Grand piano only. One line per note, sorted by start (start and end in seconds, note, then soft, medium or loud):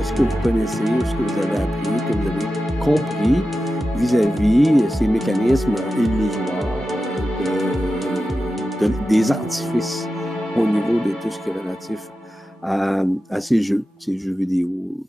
0.00 0.45 E3 medium
0.00 0.46 C#4 medium
0.00 0.46 E4 medium
0.00 0.47 A4 medium
0.17 0.43 F#4 medium
0.45 0.71 E3 medium
0.73 0.99 E3 medium
1.01 1.27 E3 medium
1.29 1.55 C#4 medium
1.57 1.83 E3 medium
1.85 2.11 E4 medium
2.13 2.29 E3 medium
2.41 2.68 A3 medium
2.69 2.95 E3 medium
2.97 3.23 E3 medium
3.25 3.52 E3 medium
3.53 3.80 C#4 medium
3.81 4.08 E3 medium
4.09 4.36 E4 medium
4.37 4.53 E3 medium
4.65 4.92 A3 medium
4.93 5.20 F#3 medium
5.21 5.48 F#3 medium
5.49 5.76 F#3 medium
5.78 6.04 D4 medium
6.06 6.32 F#3 medium
6.34 6.60 F#4 medium
6.62 6.77 F#3 medium
6.89 7.16 B3 medium
7.18 7.44 F#3 medium
7.46 7.72 F#3 medium
7.73 8.00 F#3 medium
8.02 8.28 D4 medium
8.29 8.56 F#3 medium
8.58 8.74 D4 medium
8.86 9.12 F#3 medium
9.14 9.40 B3 medium
9.42 9.68 E3 medium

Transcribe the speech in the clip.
ce que vous connaissez, ce que vous avez appris, que vous avez compris vis-à-vis ces mécanismes illusoires euh, de, des artifices au niveau de tout ce qui est relatif à, ces jeux, ces jeux vidéo,